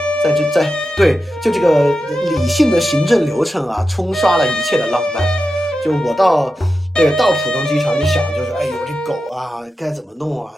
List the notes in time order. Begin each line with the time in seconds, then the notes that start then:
Already playing: D5
0.27 darbuka tek
0.62 D#5, darbuka ka
0.80 darbuka ka
0.97 darbuka dum
1.26 C5
1.33 A#4
1.67 darbuka tek
2.02 C5, darbuka ka
2.20 darbuka ka
2.37 D5, darbuka dum
2.48 D5
2.55 D5, darbuka ka
2.61 D5
2.68 D5
2.77 D5
2.83 D5
2.89 D5
3.08 D5, darbuka tek
3.61 darbuka ka
3.77 darbuka dum
4.13 D#5, darbuka ka
4.49 darbuka tek
4.80 C5 D5
4.84 D5, darbuka ka
5.16 D#5 F#5, darbuka dum
5.32 D#5
5.37 D5, darbuka ka
5.55 darbuka ka
5.72 C5
5.90 A#4, darbuka tek
5.98 A#4
6.03 A#4
6.11 A#4
6.18 A#4
6.26 A#4, darbuka ka
6.44 darbuka ka
6.61 darbuka dum
6.96 D#5, darbuka ka
7.02 D5
7.10 D#5
7.32 darbuka tek
7.65 D5, darbuka ka
8.01 D#5, darbuka dum
8.19 D5
8.38 darbuka ka
8.53 C5
8.71 A#4, darbuka tek
8.79 C5
8.87 A#4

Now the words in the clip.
在这在对就这个理性的行政流程啊，冲刷了一切的浪漫。就我到对到浦东机场，你想就是，哎呦这狗啊该怎么弄啊？